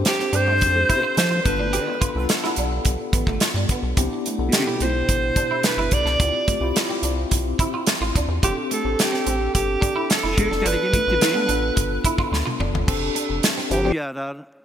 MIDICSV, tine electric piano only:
0, 0, Header, 1, 2, 480
1, 0, Start_track
1, 0, Tempo, 557103
1, 1501, Time_signature, 4, 2, 24, 8
1, 11998, End_track
2, 0, Start_track
2, 0, Title_t, "Tine electric piano"
2, 0, Program_c, 0, 4
2, 0, Control_c, 0, 64, 127
2, 0, Note_on_c, 0, 60, 66
2, 0, Note_on_c, 0, 62, 62
2, 0, Note_on_c, 0, 67, 64
2, 0, Note_on_c, 0, 69, 83
2, 0, Note_on_c, 0, 72, 76
2, 152, Note_off_c, 0, 60, 0
2, 152, Note_off_c, 0, 62, 0
2, 157, Note_off_c, 0, 67, 0
2, 157, Note_off_c, 0, 72, 0
2, 178, Note_on_c, 0, 60, 62
2, 183, Note_on_c, 0, 62, 59
2, 186, Note_on_c, 0, 67, 58
2, 190, Note_on_c, 0, 72, 68
2, 1049, Note_off_c, 0, 60, 0
2, 1051, Note_off_c, 0, 62, 0
2, 1053, Note_off_c, 0, 67, 0
2, 1055, Note_off_c, 0, 72, 0
2, 1252, Note_on_c, 0, 59, 68
2, 1260, Note_on_c, 0, 62, 67
2, 1260, Note_on_c, 0, 65, 63
2, 1263, Note_off_c, 0, 69, 0
2, 1263, Note_on_c, 0, 69, 76
2, 1271, Control_c, 0, 64, 0
2, 1409, Control_c, 0, 64, 127
2, 1800, Note_off_c, 0, 59, 0
2, 1804, Note_off_c, 0, 62, 0
2, 1804, Note_off_c, 0, 65, 0
2, 1806, Note_off_c, 0, 69, 0
2, 1858, Note_on_c, 0, 59, 77
2, 1860, Note_on_c, 0, 62, 70
2, 1862, Note_on_c, 0, 65, 69
2, 1871, Note_on_c, 0, 69, 88
2, 2077, Note_off_c, 0, 59, 0
2, 2078, Note_off_c, 0, 62, 0
2, 2079, Note_off_c, 0, 65, 0
2, 2084, Note_off_c, 0, 69, 0
2, 2092, Note_on_c, 0, 59, 78
2, 2095, Note_on_c, 0, 62, 64
2, 2096, Note_on_c, 0, 65, 64
2, 2101, Note_on_c, 0, 67, 80
2, 2967, Note_off_c, 0, 59, 0
2, 2969, Note_off_c, 0, 62, 0
2, 2969, Note_off_c, 0, 65, 0
2, 2971, Note_off_c, 0, 67, 0
2, 3418, Note_on_c, 0, 59, 75
2, 3419, Note_on_c, 0, 62, 77
2, 3424, Note_on_c, 0, 64, 77
2, 3424, Note_on_c, 0, 67, 86
2, 3433, Control_c, 0, 64, 0
2, 3579, Control_c, 0, 64, 127
2, 3747, Note_off_c, 0, 59, 0
2, 3747, Note_off_c, 0, 62, 0
2, 3750, Note_off_c, 0, 64, 0
2, 3750, Note_off_c, 0, 67, 0
2, 3774, Note_on_c, 0, 59, 63
2, 3779, Note_on_c, 0, 62, 60
2, 3783, Note_on_c, 0, 64, 59
2, 3786, Note_on_c, 0, 69, 72
2, 3996, Note_off_c, 0, 59, 0
2, 3999, Note_off_c, 0, 62, 0
2, 4000, Note_off_c, 0, 64, 0
2, 4002, Note_off_c, 0, 69, 0
2, 4014, Note_on_c, 0, 47, 61
2, 4016, Note_on_c, 0, 62, 54
2, 4019, Note_on_c, 0, 64, 59
2, 4023, Note_on_c, 0, 67, 70
2, 4888, Note_off_c, 0, 47, 0
2, 4889, Note_off_c, 0, 62, 0
2, 4891, Note_off_c, 0, 64, 0
2, 4893, Note_off_c, 0, 67, 0
2, 5331, Note_on_c, 0, 60, 70
2, 5336, Note_on_c, 0, 64, 64
2, 5339, Note_on_c, 0, 65, 61
2, 5343, Note_on_c, 0, 67, 78
2, 5354, Control_c, 0, 64, 0
2, 5509, Control_c, 0, 64, 127
2, 5663, Note_off_c, 0, 60, 0
2, 5666, Note_off_c, 0, 64, 0
2, 5667, Note_off_c, 0, 65, 0
2, 5669, Note_off_c, 0, 67, 0
2, 5694, Note_on_c, 0, 60, 83
2, 5694, Note_on_c, 0, 64, 72
2, 5697, Note_on_c, 0, 65, 72
2, 5702, Note_on_c, 0, 67, 87
2, 5916, Note_off_c, 0, 60, 0
2, 5916, Note_off_c, 0, 64, 0
2, 5917, Note_off_c, 0, 65, 0
2, 5920, Note_off_c, 0, 67, 0
2, 5945, Note_on_c, 0, 60, 76
2, 5950, Note_on_c, 0, 64, 63
2, 5950, Note_on_c, 0, 65, 69
2, 5958, Note_on_c, 0, 67, 79
2, 6813, Note_off_c, 0, 60, 0
2, 6815, Note_off_c, 0, 65, 0
2, 6816, Note_off_c, 0, 64, 0
2, 6819, Note_off_c, 0, 67, 0
2, 7261, Note_on_c, 0, 60, 64
2, 7266, Note_on_c, 0, 62, 61
2, 7267, Note_on_c, 0, 67, 63
2, 7268, Note_on_c, 0, 69, 75
2, 7273, Control_c, 0, 64, 0
2, 7404, Control_c, 0, 64, 127
2, 7587, Note_off_c, 0, 60, 0
2, 7590, Note_off_c, 0, 62, 0
2, 7590, Note_off_c, 0, 67, 0
2, 7591, Note_off_c, 0, 69, 0
2, 7620, Note_on_c, 0, 60, 65
2, 7625, Note_on_c, 0, 62, 61
2, 7625, Note_on_c, 0, 67, 63
2, 7632, Note_on_c, 0, 69, 78
2, 7838, Note_off_c, 0, 60, 0
2, 7841, Note_off_c, 0, 62, 0
2, 7841, Note_off_c, 0, 67, 0
2, 7844, Note_off_c, 0, 69, 0
2, 7863, Note_on_c, 0, 60, 64
2, 7866, Note_on_c, 0, 62, 64
2, 7869, Note_on_c, 0, 67, 57
2, 7873, Note_on_c, 0, 69, 68
2, 8730, Note_off_c, 0, 60, 0
2, 8732, Note_off_c, 0, 62, 0
2, 8734, Note_off_c, 0, 67, 0
2, 8735, Note_off_c, 0, 69, 0
2, 8939, Note_on_c, 0, 59, 74
2, 8942, Note_on_c, 0, 62, 67
2, 8949, Note_on_c, 0, 65, 68
2, 8951, Control_c, 0, 64, 0
2, 8951, Note_on_c, 0, 69, 80
2, 9100, Control_c, 0, 64, 127
2, 9482, Note_off_c, 0, 59, 0
2, 9484, Note_off_c, 0, 62, 0
2, 9487, Note_off_c, 0, 65, 0
2, 9488, Note_off_c, 0, 69, 0
2, 9541, Note_on_c, 0, 59, 68
2, 9542, Note_on_c, 0, 62, 64
2, 9544, Note_on_c, 0, 65, 58
2, 9552, Note_on_c, 0, 71, 70
2, 9757, Note_off_c, 0, 59, 0
2, 9758, Note_off_c, 0, 62, 0
2, 9759, Note_off_c, 0, 65, 0
2, 9763, Note_off_c, 0, 71, 0
2, 9776, Note_on_c, 0, 59, 72
2, 9780, Note_on_c, 0, 62, 72
2, 9783, Note_on_c, 0, 65, 65
2, 9784, Note_on_c, 0, 69, 85
2, 10645, Note_off_c, 0, 59, 0
2, 10647, Note_off_c, 0, 62, 0
2, 10648, Note_off_c, 0, 65, 0
2, 10649, Note_off_c, 0, 69, 0
2, 11084, Note_on_c, 0, 60, 78
2, 11087, Note_on_c, 0, 62, 69
2, 11093, Note_on_c, 0, 69, 94
2, 11094, Note_on_c, 0, 67, 77
2, 11105, Control_c, 0, 64, 0
2, 11234, Control_c, 0, 64, 127
2, 11740, Note_off_c, 0, 60, 0
2, 11741, Note_off_c, 0, 62, 0
2, 11744, Note_off_c, 0, 69, 0
2, 11745, Note_off_c, 0, 67, 0
2, 11801, Note_on_c, 0, 60, 71
2, 11802, Note_on_c, 0, 62, 62
2, 11807, Note_on_c, 0, 67, 64
2, 11813, Note_on_c, 0, 71, 70
2, 11915, Note_off_c, 0, 60, 0
2, 11916, Note_off_c, 0, 62, 0
2, 11918, Note_off_c, 0, 67, 0
2, 11921, Note_off_c, 0, 71, 0
2, 11929, Note_on_c, 0, 60, 67
2, 11929, Note_on_c, 0, 62, 65
2, 11934, Note_on_c, 0, 67, 62
2, 11938, Note_on_c, 0, 74, 74
2, 11998, Note_off_c, 0, 60, 0
2, 11998, Note_off_c, 0, 62, 0
2, 11998, Note_off_c, 0, 67, 0
2, 11998, Note_off_c, 0, 74, 0
2, 11998, End_track
0, 0, End_of_file